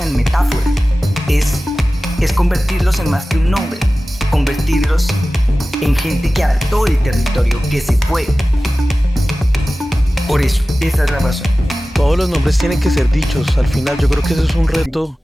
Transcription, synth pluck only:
0, 0, Header, 1, 2, 480
1, 0, Start_track
1, 0, Tempo, 508475
1, 1687, Time_signature, 4, 2, 24, 8
1, 14026, End_track
2, 0, Start_track
2, 0, Title_t, "Synth pluck"
2, 0, Program_c, 0, 84
2, 137, Note_on_c, 0, 50, 76
2, 236, Note_off_c, 0, 50, 0
2, 376, Note_on_c, 0, 62, 74
2, 476, Note_off_c, 0, 62, 0
2, 620, Note_on_c, 0, 62, 101
2, 678, Note_off_c, 0, 62, 0
2, 857, Note_on_c, 0, 53, 76
2, 956, Note_off_c, 0, 53, 0
2, 1098, Note_on_c, 0, 50, 77
2, 1197, Note_off_c, 0, 50, 0
2, 1334, Note_on_c, 0, 50, 74
2, 1395, Note_off_c, 0, 50, 0
2, 1576, Note_on_c, 0, 62, 100
2, 1636, Note_off_c, 0, 62, 0
2, 1926, Note_on_c, 0, 53, 102
2, 2043, Note_off_c, 0, 53, 0
2, 2169, Note_on_c, 0, 55, 83
2, 2284, Note_off_c, 0, 55, 0
2, 2409, Note_on_c, 0, 50, 77
2, 2477, Note_off_c, 0, 50, 0
2, 2648, Note_on_c, 0, 50, 100
2, 2764, Note_off_c, 0, 50, 0
2, 2890, Note_on_c, 0, 53, 102
2, 3004, Note_off_c, 0, 53, 0
2, 3132, Note_on_c, 0, 55, 82
2, 3245, Note_off_c, 0, 55, 0
2, 3368, Note_on_c, 0, 58, 77
2, 3437, Note_off_c, 0, 58, 0
2, 3607, Note_on_c, 0, 55, 82
2, 3677, Note_off_c, 0, 55, 0
2, 3975, Note_on_c, 0, 50, 76
2, 4076, Note_off_c, 0, 50, 0
2, 4217, Note_on_c, 0, 62, 78
2, 4317, Note_off_c, 0, 62, 0
2, 4461, Note_on_c, 0, 62, 99
2, 4518, Note_off_c, 0, 62, 0
2, 4699, Note_on_c, 0, 53, 78
2, 4797, Note_off_c, 0, 53, 0
2, 4941, Note_on_c, 0, 50, 77
2, 5038, Note_off_c, 0, 50, 0
2, 5180, Note_on_c, 0, 50, 76
2, 5238, Note_off_c, 0, 50, 0
2, 5415, Note_on_c, 0, 62, 99
2, 5475, Note_off_c, 0, 62, 0
2, 5768, Note_on_c, 0, 53, 102
2, 5884, Note_off_c, 0, 53, 0
2, 6010, Note_on_c, 0, 55, 78
2, 6124, Note_off_c, 0, 55, 0
2, 6247, Note_on_c, 0, 50, 77
2, 6317, Note_off_c, 0, 50, 0
2, 6485, Note_on_c, 0, 50, 102
2, 6602, Note_off_c, 0, 50, 0
2, 6727, Note_on_c, 0, 58, 78
2, 6796, Note_off_c, 0, 58, 0
2, 6853, Note_on_c, 0, 55, 79
2, 6954, Note_off_c, 0, 55, 0
2, 6966, Note_on_c, 0, 55, 81
2, 7082, Note_off_c, 0, 55, 0
2, 7207, Note_on_c, 0, 50, 77
2, 7329, Note_off_c, 0, 50, 0
2, 7449, Note_on_c, 0, 55, 83
2, 7517, Note_off_c, 0, 55, 0
2, 7815, Note_on_c, 0, 50, 75
2, 7915, Note_off_c, 0, 50, 0
2, 8055, Note_on_c, 0, 62, 74
2, 8155, Note_off_c, 0, 62, 0
2, 8295, Note_on_c, 0, 62, 100
2, 8355, Note_off_c, 0, 62, 0
2, 8536, Note_on_c, 0, 53, 75
2, 8636, Note_off_c, 0, 53, 0
2, 8774, Note_on_c, 0, 50, 77
2, 8875, Note_off_c, 0, 50, 0
2, 9014, Note_on_c, 0, 50, 78
2, 9075, Note_off_c, 0, 50, 0
2, 9254, Note_on_c, 0, 62, 98
2, 9315, Note_off_c, 0, 62, 0
2, 9601, Note_on_c, 0, 53, 103
2, 9720, Note_off_c, 0, 53, 0
2, 9845, Note_on_c, 0, 55, 82
2, 9962, Note_off_c, 0, 55, 0
2, 10085, Note_on_c, 0, 50, 76
2, 10156, Note_off_c, 0, 50, 0
2, 10322, Note_on_c, 0, 50, 104
2, 10441, Note_off_c, 0, 50, 0
2, 10568, Note_on_c, 0, 53, 101
2, 10683, Note_off_c, 0, 53, 0
2, 10806, Note_on_c, 0, 55, 78
2, 10923, Note_off_c, 0, 55, 0
2, 11049, Note_on_c, 0, 58, 77
2, 11118, Note_off_c, 0, 58, 0
2, 11289, Note_on_c, 0, 55, 82
2, 11358, Note_off_c, 0, 55, 0
2, 11658, Note_on_c, 0, 50, 75
2, 11757, Note_off_c, 0, 50, 0
2, 11902, Note_on_c, 0, 62, 78
2, 11999, Note_off_c, 0, 62, 0
2, 12139, Note_on_c, 0, 62, 102
2, 12197, Note_off_c, 0, 62, 0
2, 12380, Note_on_c, 0, 53, 76
2, 12478, Note_off_c, 0, 53, 0
2, 12618, Note_on_c, 0, 50, 78
2, 12717, Note_off_c, 0, 50, 0
2, 12853, Note_on_c, 0, 50, 75
2, 12914, Note_off_c, 0, 50, 0
2, 13092, Note_on_c, 0, 62, 102
2, 13154, Note_off_c, 0, 62, 0
2, 13442, Note_on_c, 0, 53, 102
2, 13560, Note_off_c, 0, 53, 0
2, 13684, Note_on_c, 0, 55, 81
2, 13801, Note_off_c, 0, 55, 0
2, 13921, Note_on_c, 0, 50, 78
2, 13993, Note_off_c, 0, 50, 0
2, 14026, End_track
0, 0, End_of_file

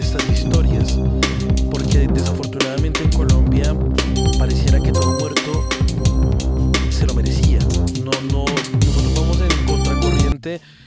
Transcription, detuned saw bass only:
0, 0, Header, 1, 2, 480
1, 0, Start_track
1, 0, Key_signature, -3, "minor"
1, 0, Tempo, 344828
1, 748, Time_signature, 4, 2, 24, 8
1, 14368, End_track
2, 0, Start_track
2, 0, Title_t, "Detuned saw bass"
2, 0, Program_c, 0, 39
2, 503, Note_on_c, 0, 34, 106
2, 729, Note_off_c, 0, 34, 0
2, 747, Note_on_c, 0, 36, 99
2, 1934, Note_off_c, 0, 36, 0
2, 1948, Note_on_c, 0, 36, 93
2, 2171, Note_off_c, 0, 36, 0
2, 2189, Note_on_c, 0, 36, 102
2, 2655, Note_off_c, 0, 36, 0
2, 2667, Note_on_c, 0, 36, 103
2, 3025, Note_off_c, 0, 36, 0
2, 3037, Note_on_c, 0, 41, 101
2, 3258, Note_off_c, 0, 41, 0
2, 4348, Note_on_c, 0, 36, 97
2, 4571, Note_off_c, 0, 36, 0
2, 4590, Note_on_c, 0, 36, 100
2, 5775, Note_off_c, 0, 36, 0
2, 5787, Note_on_c, 0, 36, 90
2, 6011, Note_off_c, 0, 36, 0
2, 6027, Note_on_c, 0, 36, 100
2, 6494, Note_off_c, 0, 36, 0
2, 6509, Note_on_c, 0, 36, 101
2, 6866, Note_off_c, 0, 36, 0
2, 6882, Note_on_c, 0, 41, 100
2, 7101, Note_off_c, 0, 41, 0
2, 8186, Note_on_c, 0, 34, 105
2, 8410, Note_off_c, 0, 34, 0
2, 8426, Note_on_c, 0, 36, 100
2, 9613, Note_off_c, 0, 36, 0
2, 9623, Note_on_c, 0, 36, 91
2, 9848, Note_off_c, 0, 36, 0
2, 9862, Note_on_c, 0, 36, 102
2, 10331, Note_off_c, 0, 36, 0
2, 10346, Note_on_c, 0, 36, 100
2, 10704, Note_off_c, 0, 36, 0
2, 10722, Note_on_c, 0, 41, 103
2, 10941, Note_off_c, 0, 41, 0
2, 12269, Note_on_c, 0, 36, 98
2, 13455, Note_off_c, 0, 36, 0
2, 13462, Note_on_c, 0, 36, 94
2, 13688, Note_off_c, 0, 36, 0
2, 13704, Note_on_c, 0, 36, 105
2, 14172, Note_off_c, 0, 36, 0
2, 14187, Note_on_c, 0, 36, 100
2, 14368, Note_off_c, 0, 36, 0
2, 14368, End_track
0, 0, End_of_file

